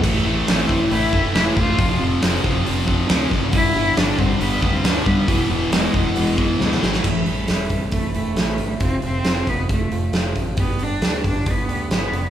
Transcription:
<<
  \new Staff \with { instrumentName = "Cello" } { \time 4/4 \key a \minor \tempo 4 = 137 r4 c'4 e'4 e'8 f'8~ | f'8 r2. r8 | e'4 d'8 c'8 b8. c'16 d'8 b8~ | b8 r8 gis4 gis4 gis8 gis8 |
a8 g4. a8 a4. | c'8 c'4 b8 a4 r4 | b8 d'4 d'8 b4 b4 | }
  \new Staff \with { instrumentName = "Clean electric guitar" } { \time 4/4 \key a \minor r1 | r1 | r1 | r1 |
<a, e a c' e'>8 <a c' e'>8 <e a c' e'>4. <a c' e'>8 <a, e a c' e'>8 <a c' e'>8 | <f, c f a c' f'>8 <f a c' f'>8 <f a c' f'>4. <f a c' f'>8 <f, c f a c' f'>8 <f a c' f'>8 | <g, d g b d' g'>8 <g b d' g'>8 <g b d' g'>4. <g b d' g'>8 <g, d g b d' g'>8 <g b d' g'>8 | }
  \new Staff \with { instrumentName = "Distorted electric guitar" } { \clef bass \time 4/4 \key a \minor <a, e a>8 <a, e a>8 <a, e a>8 <a, e a>8 <a, e a>8 <a, e a>8 <a, e a>8 <a, e a>8 | <f, c f>8 <f, c f>8 <f, c f>8 <f, c f>8 <f, c f>8 <f, c f>8 <f, c f>8 <f, c f>8 | <g, d g>8 <g, d g>8 <g, d g>8 <g, d g>8 <g, d g>8 <g, d g>8 <g, d g>8 <g, d g>8 | <e, b, e>8 <e, b, e>8 <e, b, e>8 <e, b, e>8 <e, b, e>8 <e, b, e>8 <e, b, e>8 <e, b, e>8 |
r1 | r1 | r1 | }
  \new Staff \with { instrumentName = "Fingered electric bass" } { \clef bass \time 4/4 \key a \minor a,,8 a,,8 a,,8 a,,8 a,,8 e,,8 e,,8 e,,8 | f,,8 f,,8 f,,8 f,,8 f,,4 d,8 fis,,8 | g,,8 g,,8 g,,8 g,,8 g,,8 d,8 d,8 g,8 | e,,8 e,,8 e,,8 e,,8 e,,4 d,8 gis,,8 |
a,,8 a,,8 e,,8 a,,8 a,,8 e,,8 a,,8 g,,8 | f,,8 f,,8 f,,8 f,,8 f,,8 f,,8 f,,8 a,,8 | g,,8 g,,8 d,8 g,,8 g,,8 d,8 g,,8 f,,8 | }
  \new DrumStaff \with { instrumentName = "Drums" } \drummode { \time 4/4 <cymc hho bd>4 <hho sn>8 bd8 hho8 bd8 <hho sn>8 <bd sn>8 | <hho bd>4 <hho sn>8 bd8 hho8 bd8 <hho sn>8 <bd sn>8 | <hho bd>4 <hho sn>8 bd8 hho8 bd8 <hho sn>8 bd8 | <hho bd>4 <hho sn>8 bd8 hho8 bd8 sn16 sn16 sn16 sn16 |
<cymc bd>8 hho8 <hho sn>8 <hho bd>8 <hho bd>8 hho8 <hho sn>8 hho8 | <hho bd>8 hho8 <hho sn>8 <hho bd>8 <hho bd>8 hho8 <hho sn>8 <hho bd>8 | <hho bd>8 hho8 <hho sn>8 <hho bd>8 <hho bd>8 hho8 <hho sn>8 hho8 | }
>>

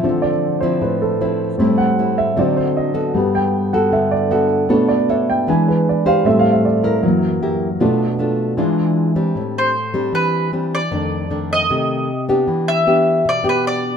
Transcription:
<<
  \new Staff \with { instrumentName = "Mandolin" } { \time 4/4 \key a \minor \tempo 4 = 154 r1 | r1 | r1 | r1 |
r1 | r1 | r8 c''4. b'4 r8 d''8~ | d''4. ees''2 r8 |
r8 e''4. d''8 b'8 d''4 | }
  \new Staff \with { instrumentName = "Grand piano" } { \time 4/4 \key a \minor r8 d''4 c''8 b'8 a'8 c''8 r8 | r8 fis''4 e''8 d''8 c''8 ees''8 r8 | r8 g''4 fis''8 e''8 d''8 fis''8 r8 | r8 d''8 e''8 g''8 gis''8 b'8 d''8 f''8 |
\tuplet 3/2 { e''8 f''8 e''8 } d''8 bes'2~ bes'8 | r1 | r1 | r1 |
r1 | }
  \new Staff \with { instrumentName = "Grand piano" } { \clef bass \time 4/4 \key a \minor <d f c'>8 r2. r8 | <a, g c'>8 r4. <d fis c'>8 r4. | <g, b>4. r2 r8 | <b, a d'>8 r4. <e gis d'>4. r8 |
<a, g c'>4. r8 <fis, e ais>2 | <b, a d'>8 r4. <e gis d'>2 | r1 | r1 |
r1 | }
  \new Staff \with { instrumentName = "Nylon-string guitar" } { \time 4/4 \key a \minor << { <f c' e'>4. <f c' e'>4. <f c' e'>4 | <g c' e'>4 <g c' e'>4 <fis c' ees'>4. <b fis' a'>8~ | <b fis' a'>4. <b fis' a'>4. <b fis' a'>4 | <d' a' cis''>8 r8 <d' a' cis''>4 <d' gis' b'>4. <d' g' c''>8~ |
<d' g' c''>4. <e' bes'>4. <e' g' ais'>8 r8 | <a d' f'>8 r8 <a d' f'>4 <gis d' f'>4. <g c' d'>8~ | <g c' d'>4 r8 <g c' d'>4. <g c' d'>8 r8 | <ees a d'>4 <ees a d'>4 <ees a>4 r8 <b d' g'>8~ |
<b d' g'>4 <b d' g'>4 r8 <b d' g'>4. | } \\ { d2 a,2 | a,2 d2 | g2 d2 | b2 e2 |
a2 fis2 | b,2 e2 | a,2 e2 | f,2 c2 |
e2 b,2 | } >> }
>>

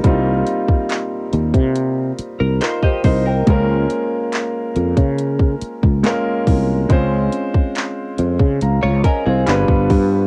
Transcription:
<<
  \new Staff \with { instrumentName = "Clean electric guitar" } { \time 4/4 \key c \phrygian \tempo 4 = 70 r2 r8. bes'16 <ees' c''>16 <g' ees''>16 <ees' c''>16 bes'16~ | bes'16 r2. r8. | r2 r16 <f' des''>16 <des' bes'>16 <c' aes'>8 r8. | }
  \new Staff \with { instrumentName = "Grand piano" } { \time 4/4 \key c \phrygian << { r2. <f' bes'>16 <g' c''>16 <bes' ees''>16 <c'' g''>16~ | <c'' g''>16 r2. r8. | r2 <f'' bes''>8 <ees'' aes''>16 <c'' f''>8 r8. | } \\ { <g bes c' ees' f'>4. r2 r8 | <aes bes des' f' bes'>4. r4. <aes bes des' f' bes'>8. r16 | <aes c' des' f' c''>4. r4. <g b d' f' b'>8. r16 | } >> }
  \new Staff \with { instrumentName = "Fretless electric bass" } { \clef bass \time 4/4 \key c \phrygian c,8 r4 ees,16 c8. r16 c,16 r8 c,8 | des,8 r4 f,16 des8. r16 des,16 r8 c,8 | des,8 r4 f,16 des16 des,16 des,16 r16 c,16 g,,16 g,,16 g,8 | }
  \new DrumStaff \with { instrumentName = "Drums" } \drummode { \time 4/4 <hh bd>8 hh16 bd16 <hc hh>8 hh16 <hh bd>16 hh8 hh8 <hc hh>16 bd16 <hho bd>8 | <hh bd>8 hh8 <hc hh>8 hh16 <hh bd>16 hh16 bd16 hh16 bd16 <hc hh>8 <hho bd>8 | <hh bd>8 hh16 bd16 <hc hh>8 hh16 bd16 hh8 <hh bd>8 <hc hh>16 bd16 <hho bd>8 | }
>>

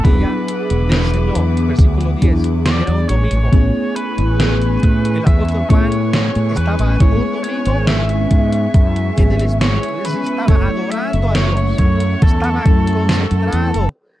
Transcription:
<<
  \new Staff \with { instrumentName = "String section" } { \time 4/4 \key a \major \tempo 4 = 69 << { <gis' fis'' d'''>2.~ <gis' fis'' d'''>8 <b' cis'''>8~ | <b' cis'''>1~ | <b' cis'''>1 | <a fis'' cis'''>1 | } \\ { e''2.~ e''8 gis''8~ | gis''1 | e''1~ | e''1 | } >> }
  \new Staff \with { instrumentName = "Lead electric guitar" } { \time 4/4 \key a \major b'2 r4 d''8 cis''8~ | cis''8 b'4. e''8 cis''4 b'8 | cis''8 cis''8 e''2 cis''8 b'8 | cis''8 e''8 cis''8 cis''8 a'2 | }
  \new Staff \with { instrumentName = "FM electric piano" } { \time 4/4 \key a \major <fis b d' e' gis'>2~ <fis b d' e' gis'>8 <fis b d' e' gis'>4 r8 | <a b cis' e' gis'>2~ <a b cis' e' gis'>8 <a b cis' e' gis'>4. | <gis b cis' e' gis'>2~ <gis b cis' e' gis'>8 <gis b cis' e' gis'>4. | <fis a cis' e' a'>2~ <fis a cis' e' a'>8 <fis a cis' e' a'>4. | }
  \new Staff \with { instrumentName = "Fretless electric bass" } { \clef bass \time 4/4 \key a \major e,,16 r8 e,,8. e,8 d,8 e,8. e,16 a,,16 a,,16 | a,,16 r8 a,,8. a,8 e,8 a,8. a,16 e,16 a,,16 | gis,,16 r8 gis,,8. gis,8 fis,8 gis,,8. r8. | fis,,16 r8 fis,,8. fis,8 e,8 fis,8. fis,16 e,16 fis,,16 | }
  \new DrumStaff \with { instrumentName = "Drums" } \drummode { \time 4/4 <hh bd>8 hh16 hh16 <hh sn>16 hh16 hh16 hh16 <hh bd>16 hh16 <hh bd>16 hh16 <hh sn>16 hh16 hh16 hh16 | <hh bd>8 hh16 hh16 <hh sn>16 hh16 <hh bd>16 hh16 <hh bd>16 hh16 <hh bd>16 hh16 <hh sn>16 hh16 hh16 hh16 | <hh bd>8 hh16 hh16 <hh sn>16 hh16 <hh bd>16 hh16 <hh bd>16 hh16 <hh bd>16 hh16 <hh sn>16 hh16 hh16 hh16 | <hh bd>8 hh16 hh16 <hh sn>16 hh16 <hh bd>16 hh16 <hh bd>16 hh16 <hh bd>16 hh16 <hh sn>16 hh16 hh16 hh16 | }
>>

